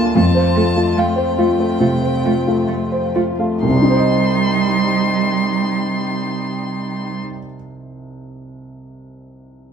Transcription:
0.00 0.11 D2 medium
0.00 0.16 A#3 medium
0.00 0.17 A#3 soft
0.00 0.15 D4 medium
0.00 0.18 F4 soft
0.00 3.63 F4 medium
0.00 0.18 A#4 soft
0.00 0.17 A5 medium
0.14 1.77 F2 medium
0.14 3.63 A3 soft
0.14 0.23 A3 medium
0.14 3.62 C4 soft
0.14 0.28 F4 medium
0.14 1.00 A5 medium
0.35 0.68 C5 soft
0.35 0.48 C5 medium
0.55 0.64 A3 soft
0.55 0.88 F4 soft
0.55 0.69 A4 medium
0.76 1.43 A3 soft
0.76 0.89 F4 medium
0.97 1.05 A3 medium
0.97 1.10 F5 medium
0.97 3.17 G5 medium
1.16 1.50 C5 soft
1.16 1.30 C5 medium
1.37 1.47 A3 soft
1.37 1.72 F4 soft
1.37 1.51 F4 medium
1.58 1.94 A3 soft
1.58 1.73 C5 medium
1.79 2.15 C3 soft
1.79 1.89 A3 soft
1.79 1.94 F4 medium
2.03 2.38 C5 soft
2.24 2.34 A3 soft
2.24 2.60 F4 soft
2.47 3.21 A3 soft
2.47 2.61 F4 medium
2.68 2.76 A3 soft
2.92 3.30 C5 soft
3.15 3.23 A3 soft
3.15 3.53 F4 soft
3.15 3.30 F4 medium
3.39 3.63 A3 soft
3.39 3.54 F5 medium
3.62 7.18 C2 soft
3.62 7.18 G3 medium
3.62 7.19 G3 soft
3.62 7.18 D#4 medium
3.62 7.18 G4 soft
3.62 7.20 C6 medium
3.69 7.25 C3 soft
3.75 7.31 G3 soft
3.82 7.38 D#4 soft
3.90 7.46 C5 medium
3.97 7.53 D#5 soft

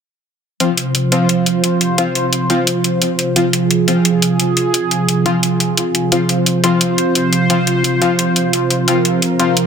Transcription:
0.60 9.66 C3 medium
0.60 9.66 F3 medium
0.60 0.69 F3 medium
0.60 0.69 C4 medium
0.60 0.69 F4 medium
0.60 9.66 F4 medium
0.60 3.35 C5 medium
0.60 closed hi-hat medium
0.77 closed hi-hat medium
0.95 closed hi-hat medium
1.12 1.96 F3 medium
1.12 1.96 C4 medium
1.12 1.96 F4 medium
1.12 closed hi-hat medium
1.29 closed hi-hat loud
1.46 closed hi-hat medium
1.64 closed hi-hat medium
1.81 closed hi-hat medium
1.98 2.07 F3 medium
1.98 2.07 C4 medium
1.98 2.07 F4 loud
1.98 closed hi-hat medium
2.15 closed hi-hat medium
2.33 closed hi-hat medium
2.50 2.59 F3 medium
2.50 2.59 C4 medium
2.50 2.59 F4 loud
2.50 closed hi-hat medium
2.67 closed hi-hat medium
2.84 closed hi-hat medium
3.02 closed hi-hat medium
3.19 closed hi-hat medium
3.36 3.45 F3 medium
3.36 3.45 C4 medium
3.36 3.45 F4 medium
3.36 6.11 G#4 medium
3.36 closed hi-hat medium
3.53 closed hi-hat medium
3.71 closed hi-hat medium
3.88 4.72 F3 medium
3.88 4.72 C4 medium
3.88 4.72 F4 medium
3.88 closed hi-hat medium
4.05 closed hi-hat medium
4.22 closed hi-hat medium
4.40 closed hi-hat medium
4.57 closed hi-hat medium
4.74 closed hi-hat medium
4.91 closed hi-hat medium
5.08 closed hi-hat medium
5.26 5.35 F3 medium
5.26 5.35 C4 medium
5.26 5.35 F4 loud
5.26 closed hi-hat medium
5.43 closed hi-hat medium
5.60 closed hi-hat medium
5.77 closed hi-hat medium
5.95 closed hi-hat medium
6.12 6.21 F3 medium
6.12 6.21 C4 medium
6.12 6.21 F4 medium
6.12 8.87 C5 medium
6.12 closed hi-hat medium
6.29 closed hi-hat medium
6.46 closed hi-hat medium
6.64 7.48 F3 medium
6.64 7.48 C4 medium
6.64 7.48 F4 medium
6.64 closed hi-hat medium
6.81 closed hi-hat medium
6.98 closed hi-hat medium
7.15 closed hi-hat medium
7.33 closed hi-hat medium
7.50 7.59 F3 medium
7.50 7.59 C4 medium
7.50 7.59 F4 loud
7.50 closed hi-hat medium
7.67 closed hi-hat medium
7.84 closed hi-hat medium
8.02 8.11 F3 medium
8.02 8.11 C4 medium
8.02 8.11 F4 loud
8.02 closed hi-hat medium
8.19 closed hi-hat medium
8.36 closed hi-hat medium
8.53 closed hi-hat medium
8.71 closed hi-hat medium
8.88 8.97 F3 medium
8.88 8.97 C4 medium
8.88 8.97 F4 medium
8.88 9.66 A#4 medium
8.88 closed hi-hat medium
9.05 closed hi-hat medium
9.22 closed hi-hat medium
9.39 9.66 F3 medium
9.39 9.66 C4 medium
9.39 9.66 F4 medium
9.39 closed hi-hat medium
9.57 closed hi-hat medium

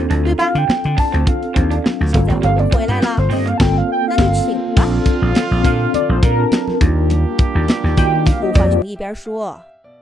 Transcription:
0.00 0.76 C4 medium
0.00 0.77 D4 medium
0.00 0.77 F4 medium
0.00 0.77 A4 medium
0.10 0.32 D2 loud
0.10 0.20 D4 medium
0.10 closed hi-hat medium
0.10 muted conga medium
0.25 muted clean electric guitar stroke soft
0.25 closed hi-hat soft
0.39 0.49 F4 medium
0.39 0.60 F5 loud
0.39 closed hi-hat medium
0.39 muted conga soft
0.55 0.65 D3 medium
0.55 1.01 G5 loud
0.55 closed hi-hat soft
0.68 muted clean electric guitar stroke soft
0.68 muted slap bass stroke soft
0.68 snare loud
0.68 high conga medium
0.84 0.95 D3 medium
0.84 closed hi-hat soft
0.97 1.07 D4 medium
0.97 1.30 A5 loud
0.97 kick medium
0.97 open hi-hat medium
1.12 1.24 D2 medium
1.12 1.21 C4 medium
1.12 closed hi-hat medium
1.26 2.14 C4 medium
1.26 2.14 D4 medium
1.26 2.14 F4 medium
1.26 2.14 A4 medium
1.26 2.15 F5 medium
1.26 muted clean electric guitar stroke soft
1.26 kick loud
1.26 closed hi-hat medium
1.26 muted conga soft
1.26 low conga medium
1.43 closed hi-hat soft
1.54 1.77 D#2 medium
1.54 1.65 C4 medium
1.54 kick loud
1.54 closed hi-hat medium
1.54 muted conga soft
1.70 1.79 D4 medium
1.70 closed hi-hat medium
1.84 muted clean electric guitar stroke soft
1.84 snare loud
1.84 high conga medium
2.01 2.11 D2 loud
2.01 snare soft
2.01 high conga medium
2.13 2.26 G1 medium
2.13 2.21 A3 medium
2.13 2.24 A#3 medium
2.13 3.10 C4 medium
2.13 3.10 F4 medium
2.13 3.10 A4 loud
2.13 kick loud
2.13 closed hi-hat medium
2.21 3.13 A#3 medium
2.29 2.40 G#1 medium
2.29 2.38 C4 medium
2.29 closed hi-hat soft
2.42 2.65 G1 loud
2.42 2.53 G3 medium
2.42 2.61 F5 loud
2.42 closed hi-hat medium
2.42 muted conga medium
2.58 2.75 D5 medium
2.58 muted clean electric guitar stroke soft
2.58 closed hi-hat soft
2.71 2.82 C4 medium
2.71 2.89 F5 loud
2.71 kick loud
2.71 closed hi-hat medium
2.71 muted conga soft
2.88 2.98 G2 loud
2.88 3.05 G5 loud
2.88 closed hi-hat medium
3.01 3.19 F5 loud
3.01 muted clean electric guitar stroke soft
3.01 snare loud
3.01 high conga medium
3.17 3.27 G1 loud
3.17 3.31 C5 medium
3.17 snare soft
3.17 closed hi-hat soft
3.30 3.52 G2 loud
3.30 3.40 C4 loud
3.30 3.50 D#5 loud
3.30 open hi-hat medium
3.30 low conga medium
3.46 3.55 A#3 medium
3.46 3.57 F5 loud
3.46 closed hi-hat medium
3.58 3.80 G1 loud
3.58 3.80 A#3 medium
3.58 3.80 C4 medium
3.58 3.80 F4 medium
3.58 3.81 A4 loud
3.58 3.79 G5 loud
3.58 3.63 A5 medium
3.58 kick loud
3.58 snare loud
3.58 crash medium
3.78 3.90 F5 loud
3.92 4.05 G5 loud
4.08 4.74 F5 loud
4.17 4.38 G1 medium
4.17 4.38 A#3 loud
4.17 4.38 C4 medium
4.17 4.38 F4 loud
4.17 4.39 A4 loud
4.17 kick loud
4.17 snare loud
4.17 crash medium
4.75 4.98 A#1 loud
4.75 6.48 D3 medium
4.75 6.48 F3 medium
4.75 5.48 C4 medium
4.75 6.48 C4 medium
4.75 5.48 D4 medium
4.75 5.48 F4 medium
4.75 6.48 F4 loud
4.75 5.49 A4 loud
4.75 kick loud
4.75 crash loud
4.75 muted conga medium
5.06 kick loud
5.06 closed hi-hat medium
5.06 muted conga soft
5.22 5.32 A#1 loud
5.35 snare loud
5.35 closed hi-hat medium
5.35 high conga medium
5.51 5.61 A#1 loud
5.51 snare soft
5.63 5.86 A#2 loud
5.63 6.23 C4 medium
5.63 6.23 D4 medium
5.63 6.23 F4 medium
5.63 6.23 A4 medium
5.63 5.92 F5 loud
5.63 kick medium
5.63 closed hi-hat medium
5.63 low conga medium
5.94 6.08 D5 loud
5.94 closed hi-hat medium
5.94 muted conga soft
5.94 low conga medium
6.09 6.19 A#1 loud
6.09 6.23 C5 medium
6.23 6.44 A#2 loud
6.23 6.77 A#4 loud
6.23 kick loud
6.23 closed hi-hat medium
6.23 muted conga medium
6.37 6.80 C4 medium
6.37 6.80 D4 medium
6.37 6.80 F4 medium
6.37 6.81 A5 medium
6.52 snare loud
6.52 closed hi-hat medium
6.52 high conga medium
6.68 snare soft
6.68 high conga medium
6.80 7.23 D#2 medium
6.80 8.82 G3 medium
6.80 8.82 A#3 medium
6.80 7.76 A#3 medium
6.80 8.82 D4 medium
6.80 7.76 D4 medium
6.80 7.76 F4 medium
6.80 8.82 G4 loud
6.80 7.76 G4 medium
6.80 kick loud
6.80 closed hi-hat medium
7.10 closed hi-hat medium
7.10 muted conga medium
7.39 kick loud
7.39 closed hi-hat medium
7.39 muted conga soft
7.55 7.65 D#2 loud
7.68 snare loud
7.68 closed hi-hat medium
7.68 high conga medium
7.84 7.94 D#2 loud
7.84 snare soft
7.97 8.30 D#3 loud
7.97 8.56 A#3 medium
7.97 8.56 D4 medium
7.97 8.56 F4 medium
7.97 8.05 F#4 medium
7.97 8.28 G5 loud
7.97 kick medium
7.97 closed hi-hat medium
7.97 low conga medium
8.05 8.60 G4 medium
8.26 8.44 F5 loud
8.26 kick loud
8.26 closed hi-hat medium
8.26 muted conga soft
8.26 low conga medium
8.42 8.58 D#5 loud
8.54 8.77 F2 medium
8.54 8.82 D5 loud
8.54 kick loud
8.54 closed hi-hat medium
8.54 muted conga medium
8.71 8.82 A#3 medium
8.71 8.82 D4 medium
8.71 8.82 F4 medium
8.71 8.82 G4 medium

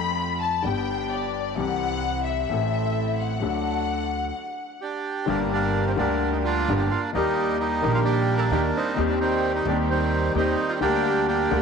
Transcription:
0.00 0.61 F2 medium
0.00 0.61 F3 medium
0.00 0.60 A3 medium
0.00 0.61 C4 medium
0.00 0.61 F4 medium
0.00 0.61 A4 medium
0.00 0.62 A4 medium
0.00 0.38 B5 loud
0.42 0.66 A5 medium
0.63 1.53 G1 medium
0.63 1.53 G2 medium
0.63 1.52 D3 medium
0.63 1.52 G3 medium
0.63 1.53 B3 medium
0.63 1.53 D4 medium
0.63 1.53 G4 medium
0.63 1.54 G4 medium
0.63 1.12 G5 medium
1.12 1.58 D5 medium
1.56 2.45 C2 medium
1.56 2.46 C2 medium
1.56 2.46 C3 medium
1.56 2.45 E3 medium
1.56 2.45 G3 medium
1.56 2.46 C4 medium
1.56 2.46 E4 medium
1.56 2.46 G4 medium
1.56 2.47 G4 medium
1.56 2.23 F#5 loud
2.26 3.19 E5 medium
2.49 3.37 A1 medium
2.49 3.38 A1 medium
2.49 3.38 A2 medium
2.49 3.37 E3 medium
2.49 3.37 A3 medium
2.49 3.38 C4 medium
2.49 3.38 E4 medium
2.49 3.38 A4 medium
2.53 3.39 A4 medium
3.19 4.82 F#5 medium
3.39 4.30 D2 medium
3.39 4.30 D3 medium
3.39 4.29 F#3 medium
3.39 4.30 A3 medium
3.39 4.30 D4 medium
3.39 4.30 F#4 medium
3.39 4.30 A4 medium
3.43 4.31 A4 medium
4.81 5.26 D4 medium
4.81 5.30 G4 medium
5.26 5.94 G1 loud
5.26 5.95 G1 loud
5.26 5.95 G2 medium
5.26 5.94 D3 medium
5.26 5.94 G3 medium
5.26 5.53 G3 medium
5.26 5.95 A#3 medium
5.26 5.53 A#3 medium
5.26 5.95 D4 medium
5.26 5.39 D4 medium
5.26 5.95 G4 medium
5.26 5.95 A#4 medium
5.53 5.97 G3 medium
5.53 5.97 A#3 medium
5.53 5.85 D4 loud
5.87 5.92 C4 medium
5.96 6.64 D2 loud
5.96 6.64 D2 medium
5.96 6.65 D3 medium
5.96 6.64 G3 medium
5.96 6.88 G3 medium
5.96 6.43 A#3 medium
5.96 6.65 A#3 medium
5.96 6.65 D4 medium
5.96 6.31 D4 medium
5.96 6.65 G4 medium
5.96 6.65 A#4 loud
6.01 6.66 G4 medium
6.32 6.38 D#4 medium
6.44 7.10 A#3 medium
6.44 7.11 D4 medium
6.44 6.80 F4 loud
6.68 6.88 G1 loud
6.68 6.89 G1 medium
6.68 6.88 G2 medium
6.68 6.88 D3 medium
6.68 6.88 G3 medium
6.68 6.89 A#3 medium
6.68 6.88 D4 medium
6.68 6.88 G4 medium
6.68 6.89 G4 medium
6.68 6.88 A#4 medium
6.80 6.85 G4 medium
6.91 7.01 F4 medium
7.15 7.80 D#2 loud
7.15 7.80 D#2 medium
7.15 7.80 D#3 loud
7.15 7.58 G3 medium
7.15 7.80 A#3 medium
7.15 7.59 A#3 medium
7.15 7.57 D#4 loud
7.15 7.81 G4 medium
7.15 7.80 D5 medium
7.60 8.48 G3 medium
7.60 8.04 A#3 medium
7.60 7.92 D#4 medium
7.81 8.48 A#1 medium
7.81 8.49 A#1 loud
7.81 8.48 A#2 medium
7.81 8.48 D#3 medium
7.81 8.48 A#3 medium
7.81 8.49 D4 medium
7.81 8.49 G4 medium
7.81 8.50 G4 loud
7.95 8.00 F4 loud
8.05 8.93 A#3 medium
8.05 8.93 D4 medium
8.05 8.35 G4 medium
8.38 8.44 A4 loud
8.38 8.41 A#4 medium
8.51 8.70 D#2 loud
8.51 8.71 D#2 medium
8.51 8.71 D#3 medium
8.51 8.71 A#3 medium
8.51 8.71 D4 medium
8.51 8.71 D#4 medium
8.51 8.71 G4 medium
8.51 8.62 G4 loud
8.51 8.71 G4 medium
8.77 9.19 G3 medium
8.77 9.19 C4 medium
8.77 9.08 D#4 medium
8.95 9.63 D#2 loud
8.95 8.96 D#3 medium
8.95 9.63 D#3 loud
8.95 9.62 G3 medium
8.95 9.63 C4 medium
8.95 9.63 D#4 medium
8.95 9.63 G4 medium
8.99 9.64 G4 medium
9.10 9.15 D4 medium
9.20 9.90 D#3 medium
9.20 9.89 G3 medium
9.20 9.52 C4 loud
9.55 9.67 D#4 medium
9.65 10.31 D#2 loud
9.65 10.32 D#2 medium
9.65 10.32 D#3 medium
9.65 10.32 G3 medium
9.65 10.32 C4 medium
9.65 10.33 C4 medium
9.65 9.78 D4 medium
9.65 10.33 D#4 medium
9.65 10.32 G4 medium
9.65 10.33 G4 loud
9.90 10.79 D#3 medium
9.90 10.37 G3 medium
9.90 10.33 C4 loud
10.35 10.55 D#2 loud
10.35 10.55 D#2 medium
10.35 10.55 D#3 medium
10.35 10.55 G3 medium
10.35 10.80 G3 medium
10.35 10.55 C4 medium
10.35 10.80 C4 medium
10.35 10.55 D#4 medium
10.35 10.72 D#4 loud
10.35 10.55 G4 medium
10.69 10.74 F4 medium
10.81 11.48 D2 medium
10.81 11.48 D3 medium
10.81 11.48 G3 medium
10.81 11.26 A#3 medium
10.81 11.48 A#3 medium
10.81 11.27 D4 medium
10.81 11.48 D4 medium
10.81 11.26 G4 loud
10.81 11.48 G4 medium
10.85 11.49 G4 medium
11.27 11.62 A#3 medium
11.27 11.62 D4 medium
11.27 11.60 G4 loud
11.51 11.62 D2 loud
11.51 11.62 D3 loud
11.51 11.62 G3 medium
11.51 11.62 A#3 medium
11.51 11.62 D4 medium
11.51 11.62 G4 medium

